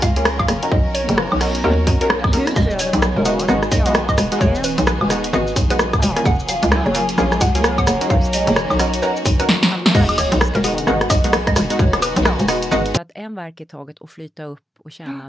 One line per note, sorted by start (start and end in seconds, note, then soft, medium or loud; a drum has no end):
0.00 0.47 C#2 medium
0.00 3.63 F#3 medium
0.00 2.53 C#4 medium
0.00 0.70 F4 medium
0.00 0.68 G#4 medium
0.00 2.53 A#4 medium
0.00 3.20 C#5 medium
0.00 0.23 F5 medium
0.00 1.46 G#5 medium
0.00 1.47 A#5 medium
0.00 kick loud
0.00 open hi-hat loud
0.16 0.26 A#3 medium
0.16 0.26 C#4 medium
0.16 0.26 F4 medium
0.16 0.26 G#4 loud
0.16 closed hi-hat medium
0.25 cross-stick loud
0.25 open hi-hat medium
0.39 0.58 F5 medium
0.39 kick medium
0.39 high woodblock medium
0.48 0.61 F#1 medium
0.48 cross-stick medium
0.48 open hi-hat loud
0.63 1.39 C#4 medium
0.63 1.39 D#4 medium
0.63 1.39 F#4 medium
0.63 1.39 A#4 medium
0.63 closed hi-hat medium
0.71 1.06 B1 medium
0.71 3.40 B3 medium
0.71 6.22 D#4 medium
0.71 2.54 F#4 medium
0.71 0.87 D#5 medium
0.71 kick loud
0.94 1.10 C#5 medium
0.94 open hi-hat loud
1.09 1.28 F#1 medium
1.09 closed hi-hat medium
1.18 1.45 B4 medium
1.18 cross-stick loud
1.32 1.62 B1 medium
1.32 high woodblock medium
1.41 1.62 C#4 medium
1.41 1.62 D#4 medium
1.41 1.62 F#4 medium
1.41 1.62 A#4 medium
1.41 cross-stick medium
1.41 open hi-hat medium
1.55 3.62 D#5 medium
1.55 closed hi-hat medium
1.64 1.89 D#2 medium
1.64 1.84 C#4 loud
1.64 1.84 D#4 medium
1.64 1.84 F#4 medium
1.64 1.84 A#4 medium
1.64 1.84 A#4 loud
1.87 2.44 B1 medium
1.87 1.99 C#4 medium
1.87 1.99 D#4 medium
1.87 1.99 F#4 medium
1.87 1.99 A#4 medium
1.87 kick loud
1.87 open hi-hat loud
2.01 2.10 C#4 medium
2.01 2.10 D#4 medium
2.01 2.10 F#4 medium
2.01 2.10 A#4 loud
2.01 2.49 A#4 medium
2.01 closed hi-hat medium
2.10 cross-stick loud
2.24 kick loud
2.24 cross-stick medium
2.24 high woodblock medium
2.33 2.47 C#4 medium
2.33 2.47 D#4 medium
2.33 2.47 F#4 medium
2.33 2.47 A#4 medium
2.33 open hi-hat loud
2.47 cross-stick soft
2.47 closed hi-hat medium
2.56 2.90 E1 loud
2.56 6.26 E3 medium
2.56 6.22 B3 medium
2.56 6.22 F#4 medium
2.56 8.06 G#4 medium
2.56 2.72 D#5 medium
2.56 kick loud
2.56 shaker soft
2.70 shaker soft
2.79 3.00 C#5 medium
2.79 open hi-hat loud
2.79 shaker medium
2.93 3.13 B1 loud
2.93 6.26 B4 medium
2.93 closed hi-hat medium
2.93 shaker soft
3.02 cross-stick loud
3.02 shaker soft
3.16 3.47 E1 medium
3.16 3.27 A#4 medium
3.25 3.46 G#3 medium
3.25 3.46 B3 medium
3.25 3.46 D#4 medium
3.25 3.46 F#4 medium
3.25 8.85 G#5 medium
3.25 open hi-hat loud
3.25 shaker medium
3.40 closed hi-hat medium
3.40 shaker soft
3.49 3.69 G#1 medium
3.49 3.68 G#3 loud
3.49 3.68 B3 medium
3.49 3.68 D#4 medium
3.49 3.68 F#4 loud
3.49 cross-stick soft
3.49 shaker soft
3.63 cross-stick medium
3.63 shaker soft
3.72 4.16 B1 medium
3.72 3.92 D#5 loud
3.72 kick loud
3.72 open hi-hat loud
3.72 shaker medium
3.86 3.95 G#3 medium
3.86 3.95 B3 medium
3.86 3.95 D#4 medium
3.86 3.95 F#4 loud
3.86 closed hi-hat medium
3.86 shaker soft
3.95 cross-stick loud
3.95 open hi-hat medium
3.95 shaker soft
4.09 4.28 D#5 loud
4.09 kick medium
4.09 high woodblock medium
4.09 shaker soft
4.18 4.30 E1 medium
4.18 cross-stick medium
4.18 open hi-hat loud
4.18 shaker medium
4.32 5.08 G#3 medium
4.32 5.08 B3 medium
4.32 5.08 D#4 medium
4.32 5.08 F#4 medium
4.32 closed hi-hat medium
4.32 shaker soft
4.41 4.75 E1 loud
4.41 4.56 C#5 medium
4.41 kick loud
4.41 shaker soft
4.55 shaker soft
4.64 4.79 B4 medium
4.64 open hi-hat loud
4.64 shaker medium
4.78 4.97 B1 loud
4.78 closed hi-hat medium
4.78 shaker soft
4.87 5.14 B4 medium
4.87 cross-stick loud
4.87 shaker soft
5.01 5.31 E1 medium
5.01 high woodblock medium
5.10 5.31 G#3 medium
5.10 5.31 B3 medium
5.10 5.31 D#4 medium
5.10 5.31 F#4 medium
5.10 cross-stick medium
5.10 open hi-hat loud
5.10 shaker medium
5.24 closed hi-hat medium
5.24 shaker soft
5.33 5.54 G#1 medium
5.33 5.53 G#3 loud
5.33 5.53 B3 medium
5.33 5.53 D#4 medium
5.33 5.53 F#4 loud
5.33 5.54 B4 loud
5.33 shaker soft
5.47 shaker soft
5.56 6.01 B1 medium
5.56 kick loud
5.56 open hi-hat loud
5.56 shaker medium
5.70 5.80 G#3 medium
5.70 5.80 B3 medium
5.70 5.80 D#4 medium
5.70 5.80 F#4 loud
5.70 6.18 B4 medium
5.70 closed hi-hat medium
5.70 shaker soft
5.79 cross-stick loud
5.79 shaker soft
5.93 kick loud
5.93 cross-stick soft
5.93 high woodblock medium
5.93 shaker soft
6.02 6.15 E1 medium
6.02 open hi-hat loud
6.02 shaker medium
6.16 6.93 A#3 medium
6.16 6.93 C#4 medium
6.16 6.93 F4 medium
6.16 6.93 G#4 medium
6.16 cross-stick soft
6.16 closed hi-hat medium
6.16 shaker soft
6.25 6.60 F#1 loud
6.25 9.49 F#3 medium
6.25 9.91 A#3 medium
6.25 9.91 C#4 medium
6.25 8.08 F4 medium
6.25 6.41 F#5 loud
6.25 kick loud
6.25 shaker soft
6.40 shaker soft
6.45 6.69 F5 loud
6.45 8.85 A#5 medium
6.45 open hi-hat loud
6.45 shaker medium
6.63 6.82 C#2 loud
6.63 closed hi-hat medium
6.63 shaker soft
6.68 9.49 C#5 medium
6.68 cross-stick loud
6.68 shaker soft
6.86 7.16 F#1 medium
6.86 6.97 C#5 medium
6.95 7.16 A#3 medium
6.95 7.16 C#4 medium
6.95 7.16 F4 medium
6.95 7.16 G#4 medium
6.95 open hi-hat loud
6.95 shaker medium
7.09 closed hi-hat medium
7.09 shaker soft
7.18 7.39 A#1 medium
7.18 7.38 A#3 medium
7.18 7.38 C#4 medium
7.18 7.38 F4 medium
7.18 7.38 G#4 loud
7.18 cross-stick medium
7.18 shaker soft
7.32 cross-stick medium
7.32 shaker soft
7.41 7.85 C#2 loud
7.41 7.61 F#5 medium
7.41 kick loud
7.41 open hi-hat loud
7.41 shaker medium
7.55 7.64 A#3 medium
7.55 7.64 C#4 medium
7.55 7.64 F4 medium
7.55 7.64 G#4 loud
7.55 closed hi-hat medium
7.55 shaker soft
7.64 cross-stick loud
7.64 open hi-hat medium
7.64 shaker soft
7.78 7.97 F#5 medium
7.78 kick medium
7.78 high woodblock medium
7.78 shaker soft
7.87 7.99 F#1 medium
7.87 cross-stick medium
7.87 open hi-hat loud
7.87 shaker medium
8.01 8.77 C#4 medium
8.01 8.77 D#4 medium
8.01 8.77 F#4 medium
8.01 8.77 A#4 medium
8.01 closed hi-hat medium
8.01 shaker soft
8.10 8.44 B1 loud
8.10 9.93 D#4 medium
8.10 9.93 F#4 medium
8.10 8.26 F5 medium
8.10 kick loud
8.10 shaker soft
8.24 shaker soft
8.33 8.49 D#5 medium
8.33 open hi-hat loud
8.33 shaker medium
8.47 8.67 F#1 loud
8.47 closed hi-hat medium
8.47 shaker soft
8.56 8.83 C#5 medium
8.56 cross-stick loud
8.56 shaker soft
8.70 9.01 B1 medium
8.70 high woodblock medium
8.70 shaker soft
8.79 9.00 C#4 medium
8.79 9.00 D#4 medium
8.79 9.00 F#4 medium
8.79 9.00 A#4 medium
8.79 cross-stick medium
8.79 open hi-hat loud
8.79 shaker medium
8.94 closed hi-hat medium
8.94 shaker soft
9.02 9.22 C#4 loud
9.02 9.22 D#4 medium
9.02 9.22 F#4 medium
9.02 9.22 A#4 loud
9.02 9.23 B4 medium
9.02 shaker soft
9.17 shaker soft
9.26 9.38 B1 medium
9.26 kick loud
9.26 open hi-hat loud
9.26 shaker medium
9.39 9.49 C#4 medium
9.39 9.49 D#4 medium
9.39 9.49 F#4 medium
9.39 9.49 A#4 loud
9.39 9.49 B4 medium
9.39 closed hi-hat medium
9.39 shaker soft
9.49 snare medium
9.63 snare medium
9.86 snare medium
9.95 10.29 E1 loud
9.95 10.60 G#3 loud
9.95 12.97 G#3 medium
9.95 10.60 B3 medium
9.95 12.97 B3 medium
9.95 10.60 D#4 medium
9.95 12.97 D#4 medium
9.95 10.60 F#4 loud
9.95 12.97 F#4 medium
9.95 10.10 D#5 loud
9.95 kick loud
9.95 crash loud
9.95 sub drop medium
9.95 shaker soft
10.09 closed hi-hat medium
10.09 high woodblock medium
10.18 10.38 C#5 loud
10.18 open hi-hat loud
10.18 high woodblock medium
10.18 shaker medium
10.32 10.51 B1 loud
10.32 closed hi-hat medium
10.32 shaker soft
10.41 cross-stick loud
10.41 shaker soft
10.55 10.85 E1 medium
10.55 10.66 A#4 medium
10.55 closed hi-hat soft
10.64 10.85 G#3 medium
10.64 10.85 B3 medium
10.64 10.85 D#4 medium
10.64 10.85 F#4 medium
10.64 open hi-hat loud
10.64 shaker medium
10.78 closed hi-hat medium
10.78 shaker soft
10.87 11.08 G#1 medium
10.87 11.07 G#3 loud
10.87 11.07 B3 medium
10.87 11.07 D#4 medium
10.87 11.07 F#4 loud
10.87 cross-stick medium
10.87 shaker soft
11.01 cross-stick medium
11.01 closed hi-hat soft
11.10 11.54 B1 medium
11.10 11.30 D#5 loud
11.10 kick loud
11.10 open hi-hat loud
11.10 high woodblock medium
11.10 shaker medium
11.24 11.34 G#3 medium
11.24 11.34 B3 medium
11.24 11.34 D#4 medium
11.24 11.34 F#4 loud
11.24 closed hi-hat medium
11.24 shaker soft
11.33 cross-stick loud
11.33 open hi-hat medium
11.33 shaker soft
11.47 11.66 D#5 medium
11.47 kick medium
11.47 cross-stick medium
11.47 closed hi-hat medium
11.56 11.69 E1 medium
11.56 cross-stick medium
11.56 open hi-hat loud
11.56 shaker medium
11.70 12.46 G#3 medium
11.70 12.46 B3 medium
11.70 12.46 D#4 medium
11.70 12.46 F#4 medium
11.70 closed hi-hat medium
11.70 shaker soft
11.79 12.14 E1 loud
11.79 11.95 C#5 medium
11.79 kick loud
11.79 shaker soft
11.93 cross-stick medium
11.93 closed hi-hat soft
11.93 high woodblock medium
12.02 12.18 B4 medium
12.02 open hi-hat loud
12.02 high woodblock medium
12.02 shaker medium
12.16 12.36 B1 loud
12.16 closed hi-hat medium
12.16 shaker soft
12.25 12.52 B4 medium
12.25 cross-stick loud
12.25 shaker soft
12.39 12.70 E1 medium
12.39 closed hi-hat soft
12.39 shaker soft
12.48 12.69 G#3 medium
12.48 12.69 B3 medium
12.48 12.69 D#4 medium
12.48 12.69 F#4 medium
12.48 cross-stick medium
12.48 open hi-hat loud
12.48 shaker medium
12.63 closed hi-hat medium
12.63 shaker soft
12.71 12.92 G#1 medium
12.71 12.91 G#3 loud
12.71 12.91 B3 medium
12.71 12.91 D#4 medium
12.71 12.91 F#4 loud
12.71 12.92 B4 medium
12.71 shaker soft
12.86 closed hi-hat soft